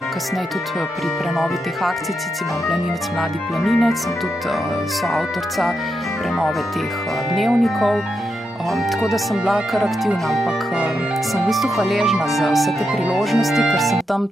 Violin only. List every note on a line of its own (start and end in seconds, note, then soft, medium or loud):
0.00 0.49 F5 medium
0.51 1.49 D5 medium
1.50 2.53 F5 medium
2.51 3.03 A#5 medium
3.01 3.51 G#5 medium
3.52 4.03 F5 medium
4.01 5.53 D5 medium
5.53 6.07 D#5 medium
6.05 6.58 C5 medium
6.56 7.12 B4 medium
7.11 7.59 G5 medium
7.66 7.90 G5 medium
7.93 8.07 A#5 medium
8.06 8.20 G#5 medium
8.18 8.31 G5 medium
8.31 8.44 F5 medium
8.45 8.50 A#5 medium
8.58 8.71 A5 medium
8.69 8.97 G5 medium
8.95 9.08 A#5 medium
9.09 9.14 A5 medium
9.20 9.26 G5 medium
9.34 9.48 F5 medium
9.46 9.61 D#5 medium
9.60 9.74 F5 medium
9.72 9.85 G5 medium
9.86 9.91 A5 medium
9.98 10.03 G5 medium
10.10 10.15 F5 medium
10.23 10.47 G5 medium
10.48 10.56 D5 medium
10.73 10.88 F5 medium
10.86 10.98 D#5 medium
10.99 11.12 F5 medium
11.11 11.24 G5 medium
11.24 11.38 F5 medium
11.37 11.50 G5 medium
11.49 11.64 D6 medium
11.62 11.75 C6 medium
11.74 12.02 A#5 medium
12.00 12.12 D6 loud
12.13 12.18 C6 medium
12.24 12.39 A#5 loud
12.38 12.49 A5 medium
12.50 12.63 G5 loud
12.63 12.68 A5 medium
12.75 12.87 A#5 loud
12.88 12.93 C6 medium
13.01 13.13 A#5 medium
13.14 13.19 A5 medium
13.26 13.50 A#5 medium
13.50 13.78 F5 loud
13.77 13.91 A5 loud
13.89 14.01 G5 medium